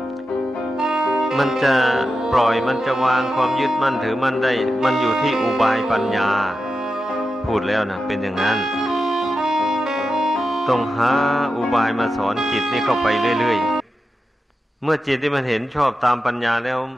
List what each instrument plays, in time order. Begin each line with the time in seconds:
Already playing: grand piano G#3 C4 D#4 F4
0.27 grand piano G#3 C4 D#4 G4
0.53 grand piano G#3 C4 D#4 F4
0.79 tenor saxophone D#4
1.04 grand piano G#3 C4 D#4 G4
1.30 tenor saxophone C4
1.41 grand piano G#3 C4 D#4 G4
1.55 tenor saxophone C4
1.80 tenor saxophone A#3
1.92 grand piano G#3 C4 D#4 G4
2.05 grand piano G#3 C4 D#4 F4, tenor saxophone A#3
2.55 grand piano G#3 C4 D#4 F4
2.81 tenor saxophone C4
3.04 grand piano G#3 C4 D#4 F4
3.31 tenor saxophone D#4
3.42 grand piano G#3 C4 D#4 F4
3.93 grand piano G#3 C4 D#4 F4
4.31 grand piano G#3 C4 D#4 G4
4.56 grand piano G#3 C4 D#4 G4
4.82 tenor saxophone D#4
5.07 grand piano G#3 C4 D#4 G#4
5.32 tenor saxophone C4
5.44 grand piano G#3 A#3 D#4 G4
5.51 grand piano C4
5.58 tenor saxophone C4
5.84 tenor saxophone A#3
5.94 grand piano G#3 C4 D#4 G4
6.06 grand piano G3 C4 D#4 F4
6.12 grand piano G#3
6.26 tenor saxophone G3
6.32 tenor saxophone G#3
6.57 grand piano G#3 C4 D#4 E4
6.65 grand piano F4
7.07 grand piano G#3 C4 D#4 G#4
7.45 grand piano G#3 C4 D#4 F4
7.95 grand piano G#3 C4 D#4 G#4
8.33 grand piano G#3 C#4 F4 G#4, tenor saxophone G#4
8.72 grand piano G#3 C#4 F4 G#4
8.87 tenor saxophone F4
9.22 grand piano G#3 C#4 F4 G#4
9.36 tenor saxophone D#4
9.59 grand piano G#3 C4 D#4 G#4
9.86 tenor saxophone C#4
9.97 grand piano G#3 C4 D#4 G#4
10.10 tenor saxophone D#4
10.34 grand piano G#3 C#4 F4 G#4, tenor saxophone F4
10.72 grand piano G#3 C#4 E4 G#4
10.79 grand piano F4
11.09 grand piano A#3 C#4 F#4 G#4
11.17 grand piano A#4
11.60 grand piano A#3 C#4 F#4 C#5
11.97 grand piano A#3 C#4 F#4 A#4
12.35 grand piano G#3 C#4 F4 G#4, tenor saxophone G#4
12.71 grand piano G#3 C#4 F4 G#4
12.87 tenor saxophone F4
13.23 grand piano G#3 C#4 F4 G#4
13.37 tenor saxophone D#4
13.61 grand piano G#3 C4 D#4 G#4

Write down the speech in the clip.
มันจะปล่อยมันจะวางความยึดมั่นถือมั่นได้มันอยู่ที่อุบายปัญญาพูดแล้วนะเป็นอย่างนั้นต้องหาอุบายมาสอนจิตนี่เข้าไปเรื่อยๆ เมื่อจิตที่มันเห็นชอบตามปัญญาแล้ว